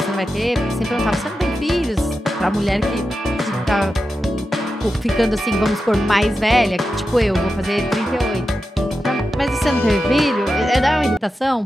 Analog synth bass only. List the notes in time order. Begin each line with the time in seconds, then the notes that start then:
0.28 F#1
0.56 B1
0.99 A1
1.41 B1
1.70 B1
1.97 D2
2.40 D2
2.54 E1
2.69 F#1
2.82 B1
3.25 B1
3.39 B2
3.53 B2
3.82 E2
3.96 D2
4.24 B1
4.81 B1
5.09 E1
5.51 E1
5.94 F#1
6.23 F#1
6.50 G#1
6.93 G#1
7.07 A1
7.21 B1
7.35 E1
7.78 E1
7.92 E2
8.06 E2
8.34 B1
8.49 G#1
8.77 F#1
8.91 E1
9.19 G#1
9.33 A1
9.48 B1
9.62 E2
10.04 B1
10.47 D2
10.75 D2
11.03 E2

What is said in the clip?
você não vai ter, porque sempre perguntava: você não tem filhos? Pra mulher que, que Sim. tá ficando assim, vamos por mais velha, que tipo eu, vou fazer 38. Já, mas você não teve filho? É é dar uma irritação,